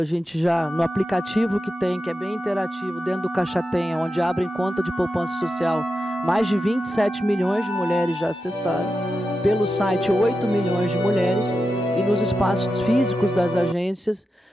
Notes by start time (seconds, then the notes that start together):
0.51 B3 F#5 D6
1.01 F#5
1.51 D6
3.47 A5 E6
3.95 G5
4.44 B3 F#5 D6
4.92 C#6
5.41 E5
5.90 E5
6.39 F#5
6.92 G5
7.42 F#5 A5 B5
8.49 B2 F#3 D4 B4 D5 G5
9.01 D5
9.49 E3 G4 B4
10.00 F#3
10.50 F#4 F#5
11.00 A4
11.48 E3 G3 B4 C#5 E5
11.97 F#3
12.47 F#4 B4 D5
13.46 F#3 F#4 D5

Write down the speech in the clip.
a gente já, no aplicativo que tem, que é bem interativo, dentro do Caixa Tem, onde abrem conta de poupança social, mais de 27 milhões de mulheres já acessaram pelo site 8 milhões de mulheres e nos espaços físicos das agências